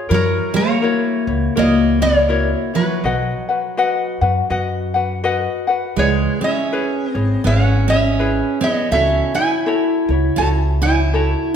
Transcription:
0.09 F#2 F#3 E4 F#4 A#4 C#5
0.14 A#4
0.53 A#3 E4 F#4 C#5
0.82 E4 F#4 A#4 C#5
1.27 C#2 E4 F#4 C#5
1.55 C#2 A#3 E4 F#4 A#4 C#5 D#5
2.00 A#3 E4 F#4 C#5
2.29 E4 F#4 A#4 C#5
2.74 F#3 E4 F#4 B4 C#5
3.04 B1 F#4 B4 D#5 F#5
3.49 F#4 B4 F#5
3.77 F#4 B4 D#5 F#5
4.21 F#2 F#4 B4 F#5
4.50 F#2 F#4 B4 D#5 F#5
4.94 F#4 B4 F#5
5.24 F#4 B4 D#5 F#5
5.67 F#4 B4 F#5
5.96 C#2 G#3 E4 G#4 B4 C#5
6.41 C#4 E4 G#4 C#5 E5
6.72 E4 G#4 B4 C#5
7.07 C4 D#5
7.14 G#1 E4 G#4 C#5
7.44 G#1 C#4 E4 G#4 B4 C#5 F5
7.64 F#5
7.88 C#4 G#4 C#5 E5
7.92 E4
8.19 E4 G#4 B4 C#5
8.61 B3 E4 G#4 C#5 D#5
8.91 C#2 C#4 E4 F#4 A4 C#5 E5
9.34 E4 F#4 C#5 G#5
9.39 E4
9.66 E4 F#4 A4 C#5
10.09 C#2 E4 F#4 C#5
10.36 C#2 F#4 A4 A5
10.41 E4 F#4 C#5
10.82 E4 C#5 G#5
10.86 E4 F#4
11.13 E4 F#4 A4 C#5

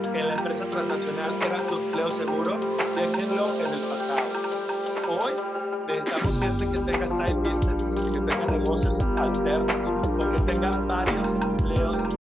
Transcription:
Already playing: F3 G3 F4 G4 A#4, riser
0.04 A#3, closed hi-hat
0.21 closed hi-hat, low woodblock
0.24 low woodblock
0.26 low woodblock
0.30 low woodblock
0.32 low woodblock
0.36 G4, closed hi-hat, low woodblock
0.38 low woodblock
0.72 G3 A3 C5, closed hi-hat
0.90 G4, low woodblock
1.07 closed hi-hat
1.24 G3, closed hi-hat
1.41 G3, clap, closed hi-hat
1.58 G4, closed hi-hat, low woodblock
1.68 low woodblock
1.76 closed hi-hat
1.93 G3, low woodblock
2.10 G3, closed hi-hat
2.28 G4, low woodblock
2.45 closed hi-hat
2.62 G3, closed hi-hat
2.79 G3, clap, closed hi-hat
2.96 G4, closed hi-hat, low woodblock
3.14 closed hi-hat, low woodblock
3.31 G3
3.48 G3, closed hi-hat
3.65 G4, low woodblock
3.83 G3, closed hi-hat
4.00 G4, closed hi-hat
4.17 G3, clap, closed hi-hat
4.34 G4, closed hi-hat, low woodblock
4.44 low woodblock
4.52 G3, closed hi-hat
4.69 G4, low woodblock
4.86 G3, closed hi-hat
4.96 clap
5.03 G3, closed hi-hat, low woodblock
5.21 G3, closed hi-hat
5.38 G3, closed hi-hat
5.55 G3
5.72 G3
5.90 G3
6.07 G3, snare
6.16 snare
6.24 G1 G3 F4 G4 A#4, kick, closed hi-hat, crash, sub drop
6.41 G4, closed hi-hat, low woodblock
6.59 closed hi-hat
6.76 G3, closed hi-hat
6.93 clap, closed hi-hat
7.10 F3
7.27 A#1, closed hi-hat
7.45 G3, closed hi-hat
7.62 kick, closed hi-hat
7.79 closed hi-hat
7.96 G3, closed hi-hat
7.99 closed hi-hat
8.02 closed hi-hat
8.05 closed hi-hat
8.07 closed hi-hat
8.09 closed hi-hat
8.12 closed hi-hat
8.14 closed hi-hat
8.31 A#3, clap, closed hi-hat
8.48 A#1, low woodblock
8.66 closed hi-hat
8.83 kick, closed hi-hat
9.00 G1 G3, kick, closed hi-hat
9.17 G4, closed hi-hat, low woodblock
9.34 closed hi-hat
9.52 G3, closed hi-hat
9.69 clap, closed hi-hat
9.86 F3
10.03 A#1, closed hi-hat
10.21 G3, closed hi-hat
10.38 kick, closed hi-hat
10.48 clap
10.55 closed hi-hat
10.73 G3, closed hi-hat
10.90 closed hi-hat
11.07 F1 A#3, clap, closed hi-hat
11.24 closed hi-hat, low woodblock
11.41 closed hi-hat, low woodblock
11.59 kick, closed hi-hat
11.76 F1 G3 A3 C5, kick, closed hi-hat
11.93 G4, closed hi-hat, low woodblock
11.99 low woodblock
12.05 low woodblock
12.10 closed hi-hat

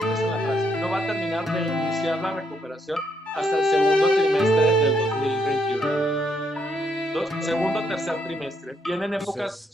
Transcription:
Already playing: G3
0.01 A2 A4 A5, high woodblock
0.38 G4 G5
0.74 E4 E5
1.46 E3 E4 E5, high woodblock
1.68 C4
2.24 high woodblock, low woodblock
2.96 high woodblock
3.26 A5
3.33 G4 G5
4.39 A2 A4 A5, high woodblock
4.94 A5
5.05 A4
5.10 G4 G5, high woodblock, low woodblock
5.81 D3 D4 D5, high woodblock
5.90 E5
5.95 D5
6.56 E4 E5, low woodblock
7.30 E3 E4 E5, high woodblock
7.51 C4
8.09 E5, high woodblock, low woodblock
8.85 high woodblock
9.20 G3

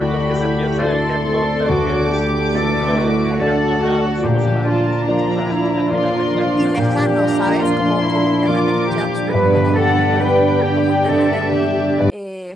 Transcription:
Already playing: D2 D3 A3 D4 E4 F#4 G4 A4 D5 F#5
0.00 B5
0.39 F#4 G4 A4
0.81 A3 D4 F#4 A4 D5 C6
1.04 D4
1.24 A3 C4 A4
1.48 D4
1.69 D2 D3 B3 D4 F#4 D6
1.90 A3
2.11 A3 D4 G4
2.32 F#4
2.54 A3 D4 F#4 A4 B4 D5
2.75 F#4
2.96 E4 F#4 A4
3.18 F#4
3.40 A3 D4 F#4 A4 D5 F#5 A5
3.62 D4
3.83 A3 F#4
4.04 D4
4.23 A#2 F3 A#3 D4 G4 D5
4.45 F3 D4
4.65 D4 F4 A5
4.87 A#4
5.07 F3 A#3 D4 F4 A#4 D5 A#5
5.29 D4
5.49 A#3 E4 A#4
5.72 D4
5.91 F3 A#3 F4 D5 C6
6.12 D4 A#4
6.33 F3 F4
6.56 D4
6.77 A#2 A#3 G4
6.98 F3 D4
7.19 D4 F4 A#5
7.41 A#4
7.61 F3 A#3 F4 A#4 D5 C6
7.83 D4
8.04 A#3 E4 A#4
8.25 D4 F4
8.47 F3 A#3 F4 D5 D6
8.68 D4 A#4
8.90 F3 F4 G4
9.11 D4
9.31 G2 G3 B3 D4 B4 D5
9.55 D3 D4
9.76 D4 G4 A4 F#5
9.97 G3 B4
10.19 B3 D4 G4 B4 D5 G5
10.42 D4
10.63 B3 G4 B4
10.86 D4
11.08 D3 B3 G4 A4 D5 E5
11.32 B4
11.53 D3 G4
11.77 D4
11.98 G2 B3 D4 B4 D5

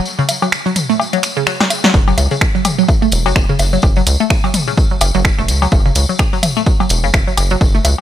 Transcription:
0.05 tambourine
0.18 C#3, tambourine
0.29 closed hi-hat, tambourine, low woodblock
0.42 F#3, tambourine, cowbell
0.52 finger snap, tambourine
0.66 F#3, tambourine
0.76 closed hi-hat, mid tom, tambourine
0.90 A3, tambourine
1.00 tambourine, cowbell, low woodblock
1.13 F#3, closed hi-hat, tambourine
1.23 finger snap, closed hi-hat, tambourine
1.37 C#3, tambourine
1.47 F#3, finger snap, tambourine
1.60 F#3, snare, tambourine, cowbell
1.70 closed hi-hat, tambourine, low woodblock
1.84 F#3, snare, tambourine
1.94 F#1, kick, tambourine
2.08 F#3, tambourine, cowbell
2.18 C#2, closed hi-hat, tambourine, low woodblock
2.31 C#3, tambourine
2.41 finger snap, kick, tambourine
2.55 F#3, tambourine
2.65 closed hi-hat, mid tom, tambourine, cowbell
2.78 F#3, tambourine
2.88 kick, tambourine, low woodblock
3.02 A3, tambourine
3.12 E1, closed hi-hat, tambourine
3.26 F#1 F#3, tambourine, cowbell
3.36 F#1, finger snap, kick
3.49 C#3, tambourine
3.59 F#1, closed hi-hat, tambourine, low woodblock
3.73 F#3, tambourine
3.82 F#1, kick, tambourine, cowbell
3.96 F#3, tambourine
4.07 C#2, closed hi-hat, tambourine
4.20 A3, tambourine
4.30 finger snap, kick, tambourine, low woodblock
4.44 F#3, tambourine, cowbell
4.54 closed hi-hat, mid tom, tambourine
4.67 C#3, tambourine
4.77 kick, tambourine
4.90 F#3, tambourine
5.01 F#1, closed hi-hat, tambourine, cowbell, low woodblock
5.14 F#1 F#3, tambourine
5.25 finger snap, kick, tambourine
5.38 E1 A3, tambourine
5.48 C#2, closed hi-hat, tambourine
5.62 F#3, tambourine, cowbell
5.72 F#1, kick, tambourine, low woodblock
5.85 C#3, tambourine
5.95 C#2, closed hi-hat, tambourine
6.09 F#3, tambourine
6.19 finger snap, kick, tambourine, cowbell
6.33 F#3, tambourine
6.43 closed hi-hat, mid tom, tambourine, low woodblock
6.57 A3, tambourine
6.66 kick, tambourine
6.80 F#3, tambourine, cowbell
6.89 E1, closed hi-hat, tambourine
7.04 F#1 C#3, tambourine
7.13 F#1, finger snap, kick, tambourine, low woodblock
7.27 F#3, tambourine
7.37 F#1, closed hi-hat, tambourine, cowbell
7.50 F#3, tambourine
7.61 F#1, kick, tambourine
7.75 A3, tambourine
7.85 C#2, closed hi-hat, tambourine, low woodblock

